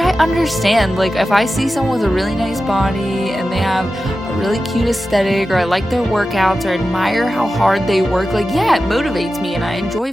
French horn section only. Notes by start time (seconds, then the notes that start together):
0.05 A3
1.55 E4
2.06 D4
2.57 C4
3.08 B3
4.05 A3
6.05 F4
6.54 E4
7.05 D4
8.04 F4
8.54 E4
9.04 D4
9.55 F4